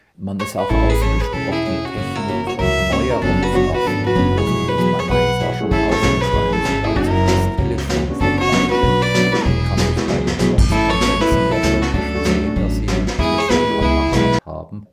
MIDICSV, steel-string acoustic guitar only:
0, 0, Header, 1, 2, 480
1, 0, Start_track
1, 0, Key_signature, 3, "major"
1, 0, Tempo, 312012
1, 1092, Time_signature, 4, 2, 24, 8
1, 22133, End_track
2, 0, Start_track
2, 0, Title_t, "Steel-string acoustic guitar"
2, 0, Program_c, 0, 25
2, 1081, Note_on_c, 0, 49, 52
2, 1082, Note_on_c, 0, 52, 57
2, 1091, Note_on_c, 0, 57, 52
2, 1093, Note_on_c, 0, 61, 54
2, 1097, Note_on_c, 0, 68, 56
2, 1403, Note_off_c, 0, 49, 0
2, 1403, Note_off_c, 0, 52, 0
2, 1408, Note_off_c, 0, 57, 0
2, 1409, Note_off_c, 0, 61, 0
2, 1411, Note_off_c, 0, 68, 0
2, 1577, Note_on_c, 0, 49, 64
2, 1577, Note_on_c, 0, 52, 65
2, 1580, Note_on_c, 0, 57, 64
2, 1582, Note_on_c, 0, 61, 72
2, 1582, Note_on_c, 0, 68, 64
2, 1748, Note_off_c, 0, 49, 0
2, 1748, Note_off_c, 0, 52, 0
2, 1750, Note_off_c, 0, 57, 0
2, 1751, Note_off_c, 0, 61, 0
2, 1751, Note_off_c, 0, 68, 0
2, 2061, Note_on_c, 0, 49, 48
2, 2064, Note_on_c, 0, 52, 53
2, 2069, Note_on_c, 0, 57, 54
2, 2070, Note_on_c, 0, 61, 57
2, 2074, Note_on_c, 0, 68, 60
2, 2375, Note_off_c, 0, 49, 0
2, 2376, Note_off_c, 0, 52, 0
2, 2379, Note_off_c, 0, 57, 0
2, 2379, Note_off_c, 0, 61, 0
2, 2381, Note_off_c, 0, 68, 0
2, 2540, Note_on_c, 0, 49, 62
2, 2544, Note_on_c, 0, 52, 67
2, 2551, Note_on_c, 0, 57, 71
2, 2553, Note_on_c, 0, 61, 69
2, 2557, Note_on_c, 0, 68, 69
2, 2712, Note_off_c, 0, 49, 0
2, 2714, Note_off_c, 0, 52, 0
2, 2718, Note_off_c, 0, 57, 0
2, 2718, Note_off_c, 0, 61, 0
2, 2720, Note_off_c, 0, 68, 0
2, 3034, Note_on_c, 0, 49, 52
2, 3036, Note_on_c, 0, 52, 50
2, 3047, Note_on_c, 0, 61, 54
2, 3049, Note_on_c, 0, 58, 54
2, 3052, Note_on_c, 0, 66, 56
2, 3343, Note_off_c, 0, 49, 0
2, 3344, Note_off_c, 0, 52, 0
2, 3349, Note_off_c, 0, 61, 0
2, 3350, Note_off_c, 0, 58, 0
2, 3352, Note_off_c, 0, 66, 0
2, 3510, Note_on_c, 0, 49, 67
2, 3512, Note_on_c, 0, 52, 74
2, 3520, Note_on_c, 0, 61, 72
2, 3522, Note_on_c, 0, 58, 65
2, 3527, Note_on_c, 0, 66, 72
2, 3679, Note_off_c, 0, 49, 0
2, 3680, Note_off_c, 0, 52, 0
2, 3684, Note_off_c, 0, 61, 0
2, 3685, Note_off_c, 0, 58, 0
2, 3687, Note_off_c, 0, 66, 0
2, 3980, Note_on_c, 0, 49, 60
2, 3986, Note_on_c, 0, 52, 56
2, 3988, Note_on_c, 0, 58, 54
2, 3989, Note_on_c, 0, 61, 55
2, 3996, Note_on_c, 0, 66, 55
2, 4297, Note_off_c, 0, 49, 0
2, 4300, Note_off_c, 0, 52, 0
2, 4301, Note_off_c, 0, 58, 0
2, 4302, Note_off_c, 0, 61, 0
2, 4305, Note_off_c, 0, 66, 0
2, 4455, Note_on_c, 0, 49, 63
2, 4464, Note_on_c, 0, 52, 78
2, 4464, Note_on_c, 0, 58, 67
2, 4467, Note_on_c, 0, 61, 77
2, 4470, Note_on_c, 0, 66, 68
2, 4632, Note_off_c, 0, 49, 0
2, 4637, Note_off_c, 0, 52, 0
2, 4637, Note_off_c, 0, 58, 0
2, 4638, Note_off_c, 0, 61, 0
2, 4640, Note_off_c, 0, 66, 0
2, 4941, Note_on_c, 0, 50, 58
2, 4945, Note_on_c, 0, 59, 55
2, 4948, Note_on_c, 0, 54, 58
2, 4954, Note_on_c, 0, 61, 61
2, 4956, Note_on_c, 0, 66, 59
2, 5259, Note_off_c, 0, 50, 0
2, 5261, Note_off_c, 0, 59, 0
2, 5262, Note_off_c, 0, 54, 0
2, 5265, Note_off_c, 0, 61, 0
2, 5266, Note_off_c, 0, 66, 0
2, 5416, Note_on_c, 0, 50, 74
2, 5418, Note_on_c, 0, 59, 64
2, 5421, Note_on_c, 0, 54, 68
2, 5429, Note_on_c, 0, 61, 70
2, 5433, Note_on_c, 0, 66, 76
2, 5594, Note_off_c, 0, 50, 0
2, 5595, Note_off_c, 0, 59, 0
2, 5596, Note_off_c, 0, 54, 0
2, 5600, Note_off_c, 0, 61, 0
2, 5602, Note_off_c, 0, 66, 0
2, 5913, Note_on_c, 0, 50, 51
2, 5919, Note_on_c, 0, 54, 50
2, 5922, Note_on_c, 0, 59, 53
2, 5929, Note_on_c, 0, 61, 58
2, 5932, Note_on_c, 0, 66, 61
2, 6225, Note_off_c, 0, 50, 0
2, 6229, Note_off_c, 0, 54, 0
2, 6230, Note_off_c, 0, 59, 0
2, 6234, Note_off_c, 0, 61, 0
2, 6235, Note_off_c, 0, 66, 0
2, 6379, Note_on_c, 0, 50, 68
2, 6391, Note_on_c, 0, 54, 73
2, 6393, Note_on_c, 0, 59, 68
2, 6394, Note_on_c, 0, 61, 74
2, 6400, Note_on_c, 0, 66, 70
2, 6556, Note_off_c, 0, 50, 0
2, 6562, Note_off_c, 0, 54, 0
2, 6563, Note_off_c, 0, 59, 0
2, 6564, Note_off_c, 0, 61, 0
2, 6567, Note_off_c, 0, 66, 0
2, 6856, Note_on_c, 0, 52, 54
2, 6863, Note_on_c, 0, 54, 58
2, 6866, Note_on_c, 0, 64, 61
2, 6873, Note_on_c, 0, 59, 58
2, 6879, Note_on_c, 0, 68, 62
2, 7178, Note_off_c, 0, 52, 0
2, 7181, Note_off_c, 0, 54, 0
2, 7183, Note_off_c, 0, 64, 0
2, 7186, Note_off_c, 0, 59, 0
2, 7189, Note_off_c, 0, 68, 0
2, 7340, Note_on_c, 0, 52, 64
2, 7352, Note_on_c, 0, 54, 72
2, 7352, Note_on_c, 0, 59, 67
2, 7359, Note_on_c, 0, 68, 77
2, 7361, Note_on_c, 0, 64, 77
2, 7517, Note_off_c, 0, 52, 0
2, 7523, Note_off_c, 0, 54, 0
2, 7523, Note_off_c, 0, 59, 0
2, 7526, Note_off_c, 0, 68, 0
2, 7528, Note_off_c, 0, 64, 0
2, 7816, Note_on_c, 0, 52, 51
2, 7828, Note_on_c, 0, 54, 53
2, 7829, Note_on_c, 0, 59, 52
2, 7832, Note_on_c, 0, 64, 58
2, 7837, Note_on_c, 0, 68, 66
2, 8138, Note_off_c, 0, 52, 0
2, 8144, Note_off_c, 0, 54, 0
2, 8144, Note_off_c, 0, 59, 0
2, 8146, Note_off_c, 0, 64, 0
2, 8148, Note_off_c, 0, 68, 0
2, 8303, Note_on_c, 0, 52, 69
2, 8306, Note_on_c, 0, 54, 68
2, 8313, Note_on_c, 0, 59, 67
2, 8314, Note_on_c, 0, 64, 74
2, 8314, Note_on_c, 0, 68, 75
2, 8478, Note_off_c, 0, 52, 0
2, 8480, Note_off_c, 0, 54, 0
2, 8483, Note_off_c, 0, 59, 0
2, 8484, Note_off_c, 0, 64, 0
2, 8484, Note_off_c, 0, 68, 0
2, 8781, Note_on_c, 0, 49, 61
2, 8790, Note_on_c, 0, 68, 56
2, 8791, Note_on_c, 0, 57, 58
2, 8792, Note_on_c, 0, 52, 52
2, 8795, Note_on_c, 0, 61, 61
2, 9100, Note_off_c, 0, 49, 0
2, 9105, Note_off_c, 0, 57, 0
2, 9105, Note_off_c, 0, 68, 0
2, 9106, Note_off_c, 0, 52, 0
2, 9107, Note_off_c, 0, 61, 0
2, 9252, Note_on_c, 0, 49, 71
2, 9255, Note_on_c, 0, 52, 65
2, 9258, Note_on_c, 0, 57, 75
2, 9258, Note_on_c, 0, 61, 69
2, 9268, Note_on_c, 0, 68, 80
2, 9433, Note_off_c, 0, 49, 0
2, 9434, Note_off_c, 0, 52, 0
2, 9436, Note_off_c, 0, 57, 0
2, 9436, Note_off_c, 0, 61, 0
2, 9441, Note_off_c, 0, 68, 0
2, 9725, Note_on_c, 0, 49, 58
2, 9732, Note_on_c, 0, 52, 57
2, 9734, Note_on_c, 0, 57, 57
2, 9739, Note_on_c, 0, 61, 60
2, 9740, Note_on_c, 0, 68, 58
2, 10051, Note_off_c, 0, 49, 0
2, 10055, Note_off_c, 0, 52, 0
2, 10056, Note_off_c, 0, 57, 0
2, 10059, Note_off_c, 0, 61, 0
2, 10059, Note_off_c, 0, 68, 0
2, 10223, Note_on_c, 0, 49, 68
2, 10231, Note_on_c, 0, 52, 69
2, 10233, Note_on_c, 0, 57, 77
2, 10233, Note_on_c, 0, 61, 78
2, 10243, Note_on_c, 0, 68, 76
2, 10398, Note_off_c, 0, 49, 0
2, 10402, Note_off_c, 0, 52, 0
2, 10403, Note_off_c, 0, 57, 0
2, 10403, Note_off_c, 0, 61, 0
2, 10408, Note_off_c, 0, 68, 0
2, 10695, Note_on_c, 0, 49, 54
2, 10700, Note_on_c, 0, 52, 53
2, 10701, Note_on_c, 0, 61, 59
2, 10705, Note_on_c, 0, 58, 55
2, 10709, Note_on_c, 0, 66, 59
2, 11016, Note_off_c, 0, 49, 0
2, 11019, Note_off_c, 0, 52, 0
2, 11019, Note_off_c, 0, 61, 0
2, 11021, Note_off_c, 0, 58, 0
2, 11023, Note_off_c, 0, 66, 0
2, 11164, Note_on_c, 0, 49, 66
2, 11166, Note_on_c, 0, 52, 66
2, 11171, Note_on_c, 0, 58, 67
2, 11180, Note_on_c, 0, 61, 74
2, 11182, Note_on_c, 0, 66, 70
2, 11348, Note_off_c, 0, 49, 0
2, 11349, Note_off_c, 0, 52, 0
2, 11351, Note_off_c, 0, 58, 0
2, 11356, Note_off_c, 0, 61, 0
2, 11357, Note_off_c, 0, 66, 0
2, 11650, Note_on_c, 0, 52, 50
2, 11652, Note_on_c, 0, 49, 50
2, 11652, Note_on_c, 0, 58, 53
2, 11654, Note_on_c, 0, 61, 63
2, 11663, Note_on_c, 0, 66, 62
2, 11973, Note_off_c, 0, 52, 0
2, 11974, Note_off_c, 0, 49, 0
2, 11974, Note_off_c, 0, 58, 0
2, 11975, Note_off_c, 0, 61, 0
2, 11980, Note_off_c, 0, 66, 0
2, 12147, Note_on_c, 0, 49, 80
2, 12149, Note_on_c, 0, 52, 77
2, 12156, Note_on_c, 0, 58, 73
2, 12161, Note_on_c, 0, 61, 78
2, 12161, Note_on_c, 0, 66, 82
2, 12318, Note_off_c, 0, 49, 0
2, 12319, Note_off_c, 0, 52, 0
2, 12323, Note_off_c, 0, 58, 0
2, 12326, Note_off_c, 0, 61, 0
2, 12326, Note_off_c, 0, 66, 0
2, 12627, Note_on_c, 0, 50, 58
2, 12633, Note_on_c, 0, 59, 59
2, 12636, Note_on_c, 0, 54, 54
2, 12638, Note_on_c, 0, 66, 60
2, 12639, Note_on_c, 0, 61, 56
2, 12940, Note_off_c, 0, 50, 0
2, 12944, Note_off_c, 0, 59, 0
2, 12945, Note_off_c, 0, 54, 0
2, 12946, Note_off_c, 0, 61, 0
2, 12946, Note_off_c, 0, 66, 0
2, 13107, Note_on_c, 0, 50, 74
2, 13118, Note_on_c, 0, 54, 72
2, 13120, Note_on_c, 0, 59, 78
2, 13122, Note_on_c, 0, 61, 73
2, 13127, Note_on_c, 0, 66, 74
2, 13278, Note_off_c, 0, 50, 0
2, 13283, Note_off_c, 0, 54, 0
2, 13284, Note_off_c, 0, 59, 0
2, 13285, Note_off_c, 0, 61, 0
2, 13288, Note_off_c, 0, 66, 0
2, 13583, Note_on_c, 0, 50, 51
2, 13587, Note_on_c, 0, 54, 60
2, 13593, Note_on_c, 0, 59, 56
2, 13597, Note_on_c, 0, 61, 53
2, 13606, Note_on_c, 0, 66, 62
2, 13897, Note_off_c, 0, 50, 0
2, 13899, Note_off_c, 0, 54, 0
2, 13902, Note_off_c, 0, 59, 0
2, 13905, Note_off_c, 0, 61, 0
2, 13909, Note_off_c, 0, 66, 0
2, 14057, Note_on_c, 0, 50, 61
2, 14063, Note_on_c, 0, 54, 71
2, 14065, Note_on_c, 0, 59, 69
2, 14069, Note_on_c, 0, 61, 75
2, 14072, Note_on_c, 0, 66, 73
2, 14232, Note_off_c, 0, 50, 0
2, 14235, Note_off_c, 0, 54, 0
2, 14235, Note_off_c, 0, 59, 0
2, 14237, Note_off_c, 0, 61, 0
2, 14239, Note_off_c, 0, 66, 0
2, 14554, Note_on_c, 0, 54, 56
2, 14556, Note_on_c, 0, 52, 57
2, 14558, Note_on_c, 0, 64, 55
2, 14563, Note_on_c, 0, 59, 55
2, 14570, Note_on_c, 0, 68, 60
2, 14862, Note_off_c, 0, 54, 0
2, 14863, Note_off_c, 0, 52, 0
2, 14864, Note_off_c, 0, 64, 0
2, 14866, Note_off_c, 0, 59, 0
2, 14870, Note_off_c, 0, 68, 0
2, 15030, Note_on_c, 0, 54, 76
2, 15031, Note_on_c, 0, 52, 69
2, 15038, Note_on_c, 0, 59, 65
2, 15045, Note_on_c, 0, 64, 67
2, 15045, Note_on_c, 0, 68, 77
2, 15197, Note_off_c, 0, 52, 0
2, 15197, Note_off_c, 0, 54, 0
2, 15201, Note_off_c, 0, 59, 0
2, 15205, Note_off_c, 0, 64, 0
2, 15205, Note_off_c, 0, 68, 0
2, 15505, Note_on_c, 0, 54, 48
2, 15512, Note_on_c, 0, 52, 54
2, 15514, Note_on_c, 0, 64, 52
2, 15515, Note_on_c, 0, 59, 58
2, 15528, Note_on_c, 0, 68, 59
2, 15816, Note_off_c, 0, 54, 0
2, 15820, Note_off_c, 0, 52, 0
2, 15821, Note_off_c, 0, 59, 0
2, 15821, Note_off_c, 0, 64, 0
2, 15828, Note_off_c, 0, 68, 0
2, 15975, Note_on_c, 0, 52, 66
2, 15978, Note_on_c, 0, 54, 67
2, 15986, Note_on_c, 0, 59, 79
2, 15988, Note_on_c, 0, 64, 68
2, 15996, Note_on_c, 0, 68, 80
2, 16148, Note_off_c, 0, 52, 0
2, 16150, Note_off_c, 0, 54, 0
2, 16154, Note_off_c, 0, 59, 0
2, 16155, Note_off_c, 0, 64, 0
2, 16159, Note_off_c, 0, 68, 0
2, 16457, Note_on_c, 0, 47, 50
2, 16458, Note_on_c, 0, 52, 53
2, 16462, Note_on_c, 0, 57, 54
2, 16462, Note_on_c, 0, 61, 51
2, 16467, Note_on_c, 0, 69, 58
2, 16771, Note_off_c, 0, 47, 0
2, 16772, Note_off_c, 0, 52, 0
2, 16774, Note_off_c, 0, 57, 0
2, 16774, Note_off_c, 0, 61, 0
2, 16776, Note_off_c, 0, 69, 0
2, 16938, Note_on_c, 0, 52, 66
2, 16941, Note_on_c, 0, 47, 65
2, 16951, Note_on_c, 0, 57, 78
2, 16954, Note_on_c, 0, 61, 70
2, 16960, Note_on_c, 0, 69, 73
2, 17109, Note_off_c, 0, 52, 0
2, 17110, Note_off_c, 0, 47, 0
2, 17115, Note_off_c, 0, 57, 0
2, 17117, Note_off_c, 0, 61, 0
2, 17119, Note_off_c, 0, 69, 0
2, 17410, Note_on_c, 0, 47, 60
2, 17413, Note_on_c, 0, 52, 55
2, 17419, Note_on_c, 0, 57, 55
2, 17423, Note_on_c, 0, 61, 54
2, 17423, Note_on_c, 0, 69, 66
2, 17727, Note_off_c, 0, 47, 0
2, 17728, Note_off_c, 0, 52, 0
2, 17731, Note_off_c, 0, 57, 0
2, 17733, Note_off_c, 0, 61, 0
2, 17733, Note_off_c, 0, 69, 0
2, 17886, Note_on_c, 0, 47, 75
2, 17891, Note_on_c, 0, 52, 68
2, 17894, Note_on_c, 0, 57, 69
2, 17897, Note_on_c, 0, 61, 73
2, 17905, Note_on_c, 0, 69, 72
2, 18062, Note_off_c, 0, 47, 0
2, 18064, Note_off_c, 0, 52, 0
2, 18066, Note_off_c, 0, 57, 0
2, 18067, Note_off_c, 0, 61, 0
2, 18071, Note_off_c, 0, 69, 0
2, 18360, Note_on_c, 0, 50, 59
2, 18364, Note_on_c, 0, 54, 52
2, 18369, Note_on_c, 0, 61, 60
2, 18376, Note_on_c, 0, 57, 58
2, 18377, Note_on_c, 0, 66, 59
2, 18681, Note_off_c, 0, 50, 0
2, 18683, Note_off_c, 0, 54, 0
2, 18685, Note_off_c, 0, 61, 0
2, 18689, Note_off_c, 0, 57, 0
2, 18689, Note_off_c, 0, 66, 0
2, 18839, Note_on_c, 0, 50, 70
2, 18847, Note_on_c, 0, 54, 68
2, 18848, Note_on_c, 0, 57, 77
2, 18855, Note_on_c, 0, 66, 74
2, 18856, Note_on_c, 0, 61, 65
2, 19017, Note_off_c, 0, 50, 0
2, 19021, Note_off_c, 0, 54, 0
2, 19022, Note_off_c, 0, 57, 0
2, 19025, Note_off_c, 0, 66, 0
2, 19026, Note_off_c, 0, 61, 0
2, 19318, Note_on_c, 0, 50, 54
2, 19320, Note_on_c, 0, 54, 55
2, 19321, Note_on_c, 0, 57, 54
2, 19326, Note_on_c, 0, 66, 55
2, 19330, Note_on_c, 0, 61, 58
2, 19639, Note_off_c, 0, 50, 0
2, 19640, Note_off_c, 0, 54, 0
2, 19640, Note_off_c, 0, 57, 0
2, 19643, Note_off_c, 0, 66, 0
2, 19644, Note_off_c, 0, 61, 0
2, 19812, Note_on_c, 0, 54, 63
2, 19816, Note_on_c, 0, 50, 63
2, 19817, Note_on_c, 0, 57, 73
2, 19823, Note_on_c, 0, 66, 75
2, 19825, Note_on_c, 0, 61, 78
2, 19983, Note_off_c, 0, 54, 0
2, 19985, Note_off_c, 0, 50, 0
2, 19986, Note_off_c, 0, 57, 0
2, 19989, Note_off_c, 0, 61, 0
2, 19989, Note_off_c, 0, 66, 0
2, 20286, Note_on_c, 0, 52, 50
2, 20287, Note_on_c, 0, 59, 57
2, 20291, Note_on_c, 0, 56, 58
2, 20296, Note_on_c, 0, 64, 57
2, 20298, Note_on_c, 0, 68, 58
2, 20602, Note_off_c, 0, 52, 0
2, 20602, Note_off_c, 0, 59, 0
2, 20604, Note_off_c, 0, 56, 0
2, 20607, Note_off_c, 0, 64, 0
2, 20608, Note_off_c, 0, 68, 0
2, 20751, Note_on_c, 0, 52, 67
2, 20752, Note_on_c, 0, 56, 68
2, 20758, Note_on_c, 0, 59, 76
2, 20767, Note_on_c, 0, 64, 75
2, 20769, Note_on_c, 0, 68, 73
2, 20932, Note_off_c, 0, 52, 0
2, 20932, Note_off_c, 0, 56, 0
2, 20935, Note_off_c, 0, 59, 0
2, 20940, Note_off_c, 0, 64, 0
2, 20941, Note_off_c, 0, 68, 0
2, 21234, Note_on_c, 0, 56, 53
2, 21240, Note_on_c, 0, 59, 55
2, 21242, Note_on_c, 0, 52, 56
2, 21245, Note_on_c, 0, 68, 59
2, 21246, Note_on_c, 0, 64, 62
2, 21555, Note_off_c, 0, 56, 0
2, 21558, Note_off_c, 0, 59, 0
2, 21559, Note_off_c, 0, 52, 0
2, 21561, Note_off_c, 0, 64, 0
2, 21561, Note_off_c, 0, 68, 0
2, 21719, Note_on_c, 0, 52, 73
2, 21719, Note_on_c, 0, 56, 73
2, 21722, Note_on_c, 0, 59, 77
2, 21735, Note_on_c, 0, 64, 79
2, 21738, Note_on_c, 0, 68, 83
2, 21895, Note_off_c, 0, 52, 0
2, 21895, Note_off_c, 0, 56, 0
2, 21896, Note_off_c, 0, 59, 0
2, 21903, Note_off_c, 0, 64, 0
2, 21904, Note_off_c, 0, 68, 0
2, 22133, End_track
0, 0, End_of_file